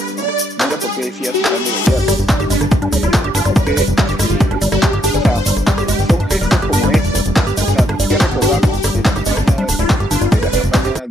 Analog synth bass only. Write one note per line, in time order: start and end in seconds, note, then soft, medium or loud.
1.97 2.04 G1 medium
2.08 2.14 G1 loud
2.19 2.25 G1 medium
2.40 2.46 G1 medium
2.50 2.57 G1 loud
2.61 2.67 G1 loud
2.82 2.88 G2 medium
2.93 2.99 D1 loud
3.03 3.09 D1 medium
3.24 3.31 G1 medium
3.35 3.41 G1 loud
3.45 3.52 G1 medium
3.67 3.73 F1 medium
3.77 3.83 F1 loud
3.88 3.94 F1 medium
4.09 4.15 G1 medium
4.19 4.26 G1 loud
4.30 4.36 G1 medium
4.51 4.57 G1 medium
4.62 4.68 G1 loud
4.72 4.78 G1 medium
4.93 5.00 G1 medium
5.04 5.10 G1 loud
5.14 5.21 G1 medium
5.36 5.42 G1 medium
5.46 5.52 G1 loud
5.57 5.63 G1 loud
5.78 5.84 G1 medium
5.88 5.95 G1 loud
5.99 6.05 G1 loud
6.20 6.26 G2 medium
6.31 6.37 D1 loud
6.41 6.47 D1 medium
6.62 6.69 G1 medium
6.73 6.79 G1 loud
6.83 6.90 G1 medium
7.05 7.11 F1 medium
7.15 7.21 F1 loud
7.26 7.32 F1 loud
7.47 7.53 G1 medium
7.57 7.64 G1 loud
7.68 7.74 G1 medium
7.89 7.95 G1 medium
8.00 8.06 G1 loud
8.10 8.16 G1 medium
8.31 8.38 G#1 medium
8.42 8.48 G#1 loud
8.52 8.59 G#1 medium
8.74 8.80 G1 medium
8.84 8.90 G1 loud
8.95 9.01 G1 medium
9.16 9.22 G1 medium
9.26 9.33 G1 loud
9.37 9.43 G1 loud
9.58 9.64 G2 medium
9.69 9.75 D1 loud
9.79 9.85 D1 medium
10.00 10.07 G1 medium
10.11 10.17 G1 loud
10.21 10.28 G1 medium
10.43 10.49 F1 medium
10.53 10.59 F1 loud
10.64 10.70 F1 medium
10.85 10.91 G1 medium
10.95 11.00 G1 loud